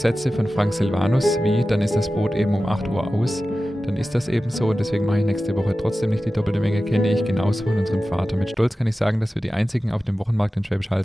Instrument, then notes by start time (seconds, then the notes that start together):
nylon-string guitar
Already playing: D3 A3 A4
0.12 F#4
0.33 A3
0.55 E3
0.80 G#3
1.01 D4
1.23 G#4
1.45 G#3
1.68 D4
1.91 G#4
2.15 D4
2.37 G#3
2.60 F#2
2.80 C#3
3.03 C#4
3.26 A4
3.50 A3
3.74 C#4
3.99 D3
4.25 A3
4.53 A3 B3
4.79 E3
5.08 A3
5.32 C#4
5.59 A4
5.89 A3
6.14 C#4
6.40 E3
6.68 G#3
6.95 G#3 B3
7.18 A2
7.43 A3
7.66 A4
7.89 C#4
8.13 A4
8.37 C#4